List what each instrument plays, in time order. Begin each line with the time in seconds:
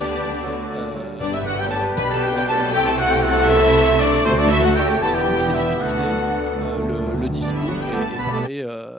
Already playing: double bass section D2, cello section D3, viola section B3 G4, french horn section B3 D4, violin section D4 D5, trumpet section G4, oboe D5, flute section D5
0.16 bassoon G3, clarinet B4
0.42 double bass section D2, cello section D3, bassoon F#3, viola section A3 F#4, french horn section B3, trumpet section F#4, clarinet A4
0.69 bassoon F#3, french horn section A3, clarinet A4
0.95 bassoon F#3, french horn section G3, clarinet A4
1.20 double bass section G1, timpani G2, cello section G2, bassoon G3, french horn section B3, viola section D4 G4, violin section D4 D5, trumpet section G4, clarinet B4, oboe D5, flute section D5
1.33 viola section B3 B4, violin section E4 E5, oboe E5, flute section E5
1.45 viola section D4 G4, violin section F#4 F#5, flute section F#5, oboe F#5
1.58 viola section B3 B4, violin section G4 G5, flute section G5, oboe G5
1.71 viola section D4 G4, violin section A4 A5, flute section A5, oboe A5
1.84 viola section B3 B4
1.96 double bass section B1, cello section B2, viola section D4 G4, violin section B4 B5, flute section B5, oboe B5
2.10 viola section B3 B4, violin section A4 A5, flute section A5, oboe A5
2.22 viola section D4 G4, violin section G4 G5, flute section G5, oboe G5
2.35 viola section B3 B4, violin section G4 G5, oboe G5, flute section G5
2.48 viola section D4 G4, violin section A4 A5, oboe A5, flute section A5
2.61 viola section B3 B4
2.73 double bass section C2, cello section C3, bassoon A3, french horn section A3 E4, viola section C4 A4, violin section G4 G5, clarinet A4, trumpet section A4, oboe G5, flute section G5
2.86 viola section A3 C5, violin section A4 A5, flute section A5, oboe A5
2.99 viola section C4 A4, violin section F#4 F#5, flute section F#5, oboe F#5
3.10 viola section A3 C5, violin section G4 G5, flute section G5, oboe G5
3.23 viola section C4 A4, violin section F#4 F#5, flute section F#5, oboe F#5
3.37 viola section A3 C5
3.48 viola section C4 A4, violin section E4 E5, flute section E5, oboe E5
3.62 viola section A3 C5
3.75 viola section C4 A4
3.87 viola section A3 C5
3.99 viola section C4 A4, violin section D4 D5, oboe D5, flute section D5
4.12 viola section A3 C5
4.24 cello section D2, double bass section D2, viola section A3 F#4, french horn section A3 F#4, violin section C4 C5, clarinet F#4, trumpet section A4, oboe C5, flute section C5
4.38 violin section D4 D5, oboe D5, flute section D5
4.50 violin section E4 E5, oboe E5, flute section E5
4.63 violin section F#4 F#5, oboe F#5, flute section F#5
4.76 violin section G4 G5, flute section G5, oboe G5
5.01 double bass section E1, cello section E2, viola section G3 G4, french horn section B3 E4, bassoon B3, clarinet E4, trumpet section G4, violin section A4 A5, flute section A5, oboe A5
5.14 violin section G4 G5, oboe G5, flute section G5
5.54 violin section E4 E5, flute section E5, oboe E5
5.81 double bass section D2, cello section D2, timpani D3, viola section A3 D4, french horn section A3 D4, clarinet D4, violin section F#4 F#5, trumpet section A4, oboe F#5, flute section F#5
5.90 timpani D3
5.98 timpani D3
6.06 timpani D3
6.13 timpani D3
6.21 timpani D3
6.29 timpani D3
6.45 timpani D3
6.54 timpani D3
6.61 timpani D3, bassoon A3
6.68 timpani D3
6.76 timpani D3
6.84 timpani D3
6.91 timpani D3
6.99 timpani D3
7.06 timpani D3
7.14 timpani D3
7.21 timpani D3
7.29 timpani D3
7.40 double bass section G1, timpani G2, viola section D3 G3, cello section D3, french horn section G3 B3, violin section B3 D4 D5, clarinet D4, trumpet section D5
7.54 cello section E3, clarinet E4, trumpet section E5, violin section E5
7.66 cello section F#3, clarinet F#4, trumpet section F#5, violin section F#5
7.80 cello section G3, clarinet G4, trumpet section G5, violin section G5
7.92 cello section A3, bassoon B3, oboe G4, clarinet A4, violin section A5, trumpet section A5
8.18 double bass section B1, viola section D3 G3, french horn section G3 B3, cello section B3, violin section B3 D4 B5, clarinet B4, trumpet section B5, flute section D6
8.31 cello section A3, clarinet A4, trumpet section A5, violin section A5
8.44 cello section G3, clarinet G4, trumpet section G5, violin section G5